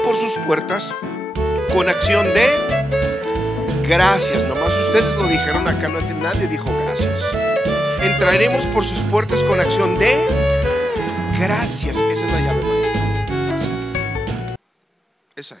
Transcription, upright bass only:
X:1
M:4/4
L:1/8
Q:"Swing" 1/4=181
K:A
V:1 name="Upright bass" clef=bass
z8 | D,,2 E,,2 F,,2 E,, z | C,,2 E,,2 A,,,2 C,,2 | D,,2 E,, z F,,2 D,,2 |
E,,2 F,,2 G,,2 A,,2 | D,,2 F,,2 E,,2 D,,2 | C,,2 B,,,2 A,,,2 G,,,2 | F,,,2 A,,,2 B,,,2 C,,2 |
E,,2 F,,2 G,,2 B,, z | A,,2 C,,2 A,,,2 G,,,2 | F,,,2 ^A,,,2 G,,,2 A,,,2 |]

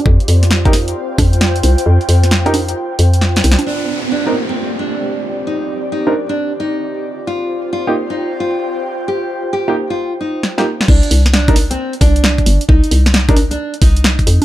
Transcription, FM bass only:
X:1
M:4/4
L:1/8
Q:"Swing 16ths" 1/4=133
K:Cm
V:1 name="FM bass" clef=bass
F,, F,,3 z F,,2 C,, | F,, F,,3 z F,,2 C,, | z8 | z8 |
z8 | z8 | C,, C,,3 z C,,2 G,,, | C,, C,,3 z C,,2 F,, |]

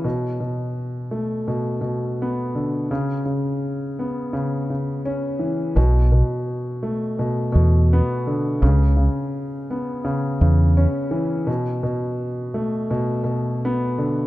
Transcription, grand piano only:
X:1
M:4/4
L:1/8
Q:"Swing 16ths" 1/4=84
K:Bm
V:1 name="Grand piano" clef=bass
B,, B,,2 A, B,, B,, B, D, | C, C,2 B, C, C, C E, | B,, B,,2 A, B,, B,, B, D, | C, C,2 B, C, C, C E, |
B,, B,,2 A, B,, B,, B, D, |]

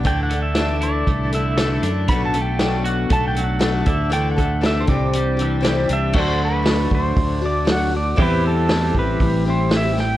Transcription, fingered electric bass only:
X:1
M:4/4
L:1/8
Q:1/4=118
K:Dmix
V:1 name="Fingered electric bass" clef=bass
D,,4 C,,3 F,, | B,,,4 B,,,3 D,,- | D,,3 C,,4 C,, | D,,3 D,, D,,4 |
E,,3 A,,, A,,,4 |]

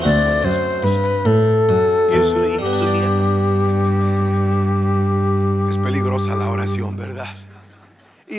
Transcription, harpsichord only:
X:1
M:6/8
L:1/8
Q:3/8=43
K:G
V:1 name="Harpsichord"
[A,CF]6 | [G,B,DGd]6- | [G,B,DGd]6 |]
V:2 name="Harpsichord" clef=bass
D,, F,, G,, A,, F,, E,, | z6 | z6 |]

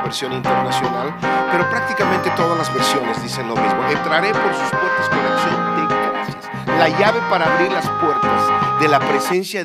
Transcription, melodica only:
X:1
M:4/4
L:1/16
Q:"Swing 16ths" 1/4=77
K:Cm
V:1 name="Melodica"
z4 G2 B2 c2 d2 e3 z | z4 G2 B2 c2 e2 A3 z | z4 B2 c2 A6 z2 |]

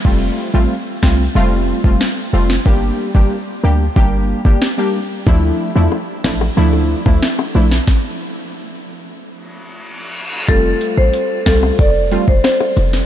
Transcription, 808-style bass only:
X:1
M:4/4
L:1/16
Q:1/4=92
K:F
V:1 name="808-style bass" clef=bass
F,,,2 z A,,, z2 C,,2 F,,,3 F,,, z2 F,,,2 | G,,,2 z G,,, z2 D,,2 G,,,3 G,,, z4 | D,,2 z E,, z2 A,,,2 D,,3 D,, z2 B,,,2 | z16 |
F,,,2 z A,,, z2 C,,2 F,,,3 F,,, z2 F,,,2 |]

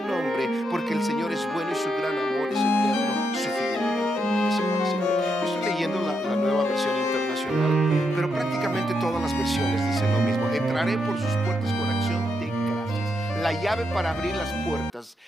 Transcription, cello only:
X:1
M:3/4
L:1/16
Q:1/4=72
K:Ab
V:1 name="Cello" clef=bass
z12 | z12 | z12 | E,2 =D,2 C,2 B,,2 E,,2 G,,2 |
A,, B,,2 C, B,,2 A,,2 G,,4 | B,,2 A,,2 G,,2 F,,2 C,,2 E,,2 |]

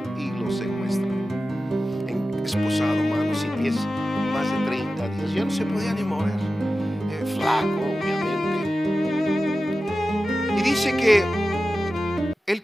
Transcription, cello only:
X:1
M:6/8
L:1/16
Q:3/8=49
K:Cm
V:1 name="Cello"
G,8- G,2 z2 | E4 D B, C6 | G,8- G,2 z2 | G F E G F2 E6 |
A2 B A G2 F G A G F E |]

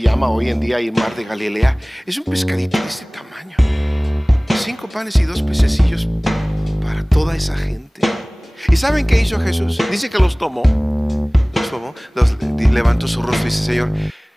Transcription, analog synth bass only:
X:1
M:4/4
L:1/16
Q:"Swing 16ths" 1/4=68
K:D
V:1 name="Analog synth bass" clef=bass
D,,3 z6 z F,,2 z4 | [K:Amix] D,,3 z4 z D,,2 A,,,2 ^G,,,4 | G,,,3 z4 z A,,,2 E,,2 z4 | D,,3 z4 z D,,2 A,,,2 ^G,,,4 |]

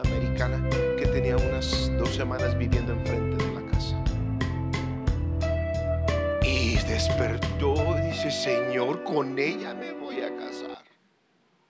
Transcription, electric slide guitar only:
X:1
M:4/4
L:1/8
Q:"Swing 16ths" 1/4=89
K:Clyd
V:1 name="Electric slide guitar"
c2 B2 c2 z d | c A6 z | e2 d2 e2 z e | e d6 z |]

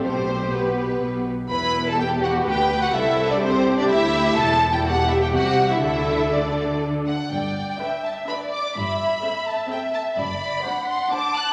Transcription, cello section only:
X:1
M:3/4
L:1/8
Q:1/4=125
K:Clyd
V:1 name="Cello section" clef=bass
B,,4 B,, z | E,,4 D,,2 | C,,4 D,,2 | [K:G] E,,4 C,2 |
D,4- D, z | G,,2 z4 | G,,2 z4 | F,,2 z4 |]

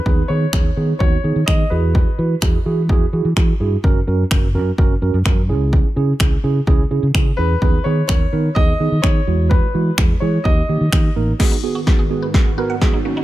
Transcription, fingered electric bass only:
X:1
M:4/4
L:1/16
Q:1/4=127
K:G#m
V:1 name="Fingered electric bass" clef=bass
D,,2 D,2 D,,2 D,2 D,,2 D, D, z2 E,,2- | E,,2 E,2 E,,2 E,2 E,,2 E, E, z2 =G,,2 | F,,,2 F,,2 F,,,2 F,,2 F,,,2 F,, F,, F,,2 C,,2- | C,,2 C,2 C,,2 C,2 C,,2 C, C, C,2 E,,2 |
D,,2 D,2 D,,2 D,2 D,,2 D, D, D,2 E,,2- | E,,2 E,2 E,,2 E,2 D,,2 D, D, D,2 =A,,,2 | z16 |]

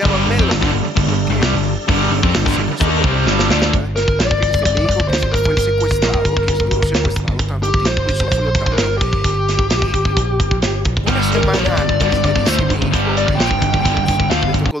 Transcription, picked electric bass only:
X:1
M:4/4
L:1/16
Q:1/4=130
K:Gm
V:1 name="Picked electric bass" clef=bass
G,,,2 G,,, F,, G,,, G,,, G,,, z G,,, G,,,2 G,,, C,, G,,,2 z | G,,,2 G,,, F,, G,,, G,,, G,,, z E,,2 C,,2 G,,,2 D,,2 | G,,,3 G,,, B,,, G,,, G,,, G,,, G,,, G,,, G,,, G,,, D,, G,,, G,,, G,,, | G,,,3 G,,, B,,, G,,, G,,, G,,, G,,, G,,, G,,, G,,, D,, G,,, G,,, G,,, |
G,,,3 G,,, B,,, G,,, G,,, G,,, B,,,2 G,,, B,,, G,,,2 B,,, G,,, | G,,,3 G,,, B,,, G,,, G,,, G,,, B,,,2 G,,, B,,, G,,,2 B,,, G,,, | G,,,3 G,,, B,,, G,,, G,,, G,,, G,,, G,,, G,,, G,,, D,, G,,, G,,, G,,, | G,,,3 G,,, B,,, G,,, G,,, G,,, G,,, G,,, G,,, G,,, D,, G,,, G,,, G,,, |]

